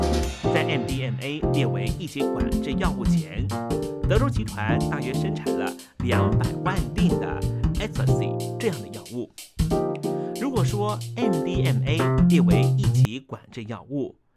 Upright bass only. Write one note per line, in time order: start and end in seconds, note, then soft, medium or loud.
0.00 0.22 D2 medium
0.43 0.85 A#2 medium
0.91 1.10 C3 medium
1.43 1.84 C3 medium
1.89 2.00 D3 medium
2.40 2.52 A#3 loud
2.52 2.71 A3 medium
2.72 2.83 F#3 medium
2.84 3.05 G3 medium
3.05 3.18 F3 medium
3.18 3.37 D#3 medium
3.38 3.52 G2 medium
3.51 3.70 A#2 medium
3.70 3.82 D#3 medium
3.82 4.03 D3 medium
4.03 4.15 C3 medium
4.16 4.35 A#2 medium
4.36 4.48 A2 medium
4.48 4.68 G2 medium
4.69 4.80 F2 medium
4.81 5.31 D#2 medium
6.00 6.12 F#2 medium
6.12 6.32 G2 medium
6.32 6.44 A#2 medium
6.45 6.65 D#3 medium
6.65 6.77 C#3 medium
6.78 6.97 D3 medium
6.98 7.09 F3 loud
7.11 7.30 D#3 medium
7.31 7.42 G2 soft
7.43 7.63 A#2 medium
7.63 7.75 D#3 medium
7.77 7.95 D3 medium
7.95 8.07 C3 medium
8.08 8.69 A#2 medium
9.59 9.70 D#3 medium
9.71 10.21 D3 medium
10.56 10.67 C3 medium
10.68 11.18 A#2 medium
11.54 11.84 C3 medium
11.87 11.99 A#2 medium
11.99 12.17 C3 medium
12.18 12.50 F3 medium
12.50 12.81 C3 medium
12.84 12.97 A#2 loud
12.97 13.05 C3 medium